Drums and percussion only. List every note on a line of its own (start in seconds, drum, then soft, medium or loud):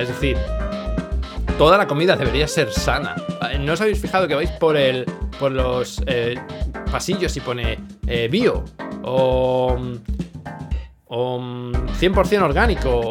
0.09 closed hi-hat medium
0.09 low conga medium
0.20 closed hi-hat medium
0.20 low conga medium
0.35 kick medium
0.35 snare soft
0.35 closed hi-hat soft
0.35 low conga medium
0.46 closed hi-hat medium
0.46 muted conga soft
0.60 closed hi-hat medium
0.72 closed hi-hat medium
0.72 muted conga soft
0.72 high conga medium
0.86 closed hi-hat medium
0.97 snare loud
0.97 muted conga soft
1.12 kick medium
1.12 closed hi-hat medium
1.23 open hi-hat medium
1.37 closed hi-hat medium
1.49 kick loud
1.49 snare loud
1.49 crash medium
2.26 kick loud
2.26 snare loud
2.77 kick loud
2.77 snare loud
2.77 crash medium
3.03 snare medium
3.17 snare medium
3.29 snare loud
3.42 snare loud
3.54 kick loud
3.54 crash medium
3.67 closed hi-hat soft
3.67 high conga medium
3.79 closed hi-hat medium
3.79 muted conga soft
3.93 kick medium
3.93 closed hi-hat soft
3.93 high conga medium
4.04 snare medium
4.04 muted conga soft
4.18 closed hi-hat soft
4.18 low conga medium
4.30 closed hi-hat medium
4.30 low conga medium
4.44 kick medium
4.44 closed hi-hat soft
4.44 low conga medium
4.56 closed hi-hat medium
4.70 closed hi-hat soft
4.81 closed hi-hat medium
4.81 muted conga soft
4.81 high conga medium
4.96 closed hi-hat soft
5.07 snare medium
5.21 kick medium
5.21 closed hi-hat soft
5.21 high conga medium
5.32 closed hi-hat medium
5.32 muted conga soft
5.47 closed hi-hat medium
5.59 kick loud
5.59 closed hi-hat medium
5.72 closed hi-hat soft
5.72 high conga medium
5.84 closed hi-hat medium
5.98 kick medium
5.98 closed hi-hat soft
5.98 high conga medium
6.09 snare medium
6.09 muted conga soft
6.23 closed hi-hat medium
6.23 low conga medium
6.35 closed hi-hat medium
6.35 low conga medium
6.49 snare soft
6.49 closed hi-hat soft
6.49 low conga medium
6.60 kick medium
6.60 closed hi-hat medium
6.60 muted conga soft
6.74 closed hi-hat medium
6.86 kick medium
6.86 closed hi-hat medium
6.86 high conga medium
7.01 closed hi-hat soft
7.12 snare loud
7.12 muted conga soft
7.26 kick medium
7.26 closed hi-hat medium
7.26 high conga medium
7.38 open hi-hat medium
7.52 closed hi-hat medium
7.64 kick loud
7.64 closed hi-hat medium
7.64 muted conga soft
7.77 closed hi-hat soft
7.77 high conga medium
7.89 closed hi-hat medium
7.89 muted conga soft
8.03 kick medium
8.03 closed hi-hat soft
8.03 high conga medium
8.15 snare medium
8.15 muted conga soft
8.29 closed hi-hat soft
8.29 low conga medium
8.40 closed hi-hat medium
8.40 muted conga soft
8.40 low conga medium
8.55 kick medium
8.55 closed hi-hat soft
8.55 low conga medium
8.66 closed hi-hat medium
8.66 muted conga soft
8.80 closed hi-hat medium
8.91 closed hi-hat medium
8.91 muted conga soft
8.91 high conga medium
9.06 closed hi-hat soft
9.18 snare loud
9.18 muted conga soft
9.31 kick medium
9.31 closed hi-hat medium
9.31 high conga medium
9.43 open hi-hat medium
9.57 closed hi-hat medium
9.69 kick loud
9.69 closed hi-hat medium
9.69 muted conga soft
9.83 snare soft
9.83 closed hi-hat soft
9.83 high conga medium
9.94 closed hi-hat medium
9.94 muted conga soft
10.08 kick medium
10.08 closed hi-hat soft
10.08 high conga medium
10.19 snare loud
10.19 muted conga soft
10.33 closed hi-hat soft
10.33 low conga medium
10.45 closed hi-hat medium
10.45 low conga medium
10.59 snare soft
10.59 closed hi-hat soft
10.59 low conga medium
10.71 kick loud
10.71 crash medium
11.74 kick loud
11.74 closed hi-hat medium
11.74 muted conga soft
11.88 snare soft
11.88 closed hi-hat soft
11.88 high conga medium
12.00 closed hi-hat medium
12.00 muted conga soft
12.13 kick loud
12.13 closed hi-hat medium
12.13 high conga medium
12.25 snare loud
12.39 closed hi-hat medium
12.39 low conga medium
12.51 closed hi-hat medium
12.51 muted conga soft
12.51 low conga medium
12.65 kick medium
12.65 closed hi-hat soft
12.65 low conga medium
12.77 closed hi-hat medium
12.91 closed hi-hat medium
13.02 closed hi-hat medium
13.02 muted conga soft
13.02 high conga medium